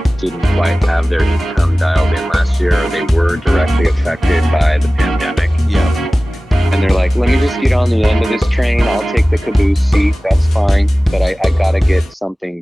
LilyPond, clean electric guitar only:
\new Staff \with { instrumentName = "Clean electric guitar" } { \time 4/4 \key f \phrygian \tempo 4 = 79 r8 <aes ees' f'>16 <aes ees' f'>16 r8 <aes ees' f'>16 <aes ees' f'>16 r8 <aes ees' f'>16 <aes ees' f'>16 r8 <aes ees' f'>16 <aes ees' f'>16 | r8 <bes des' ges'>16 <bes des' ges'>16 r8 <bes des' ges'>16 <bes des' ges'>16 r8 <bes des' ges'>16 <bes des' ges'>16 r8 <bes des' ges'>16 <bes des' ges'>16 | r8 <aes ees' f'>16 <aes ees' f'>16 r8 <aes ees' f'>16 <aes ees' f'>16 r8 <aes ees' f'>16 <aes ees' f'>16 r8 <aes ees' f'>16 <aes ees' f'>16 | r1 | }